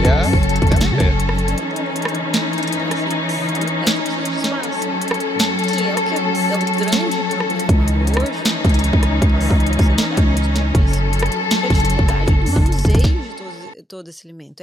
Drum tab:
HH |x-----------o-----------x---x---x---x--x--x--x--x-----------x-----------x-----------x-----x-----|x-----------x-----------x---x---x---x-----------x-----------x--x--x--x--x-----------x-----------|x-----------o-----------x---x---x---x-----------x-----------x-----------x-----------x-----------|x-----------x-----------x---x---x---x-----------x-----------x--x--x--x--x-----------x-----------|
SD |------------------------------------------------o-----------------------------r-----------------|------------------------------r-----------------o-----------------------------------r-----------|------------------------------------------------o-----------------------------------o-----------|------------------------------r-----------------o-----------------------------------r-----------|
BD |o-----------------o-----------------o-----o-----------------o-----------------------------------|------------------------------------------------------------------------------------------------|------------------------------------------------------------------------------------------------|------------------------------------------------------------------------------------------------|

HH |x-----------o-----------x---x---x---x--x--x--x--x-----------x-----------x-----------x-----x-----|x-----------x-----------x---x---x---x-----------x-----------x--x--x--x--x-----------x-----------|x-----------o-----------x---x---x---x-----------x-----------x-----------x-----------x-----------|x-----------x-----------x---x---x---x-----------x-----------x--x--x--x--x-----------x-----------|
SD |------------------------------------------------o-----------------------------r-----------------|------------------------------r-----------------o-----------------------------------r-----------|------------------------------------------------o-----------------------------------o-----------|------------------------------r-----------------o-----------------------------------r-----------|
BD |------------------------------------------------------------------------------------------------|o-----------------------------------------------------------o-----------------o-----------------|o-----------------o-----------------o-----------------------o-----------------------------------|o-----------------------------------------------------------o-----------------o-----------------|

HH |x-----------o-----------x---x---x---x--x--x--x--------------------------------------------------|
SD |------------------------------------------------o-----------------------------------------------|
BD |o-----------------o-----------------o-----o-----o-----------------------------------------------|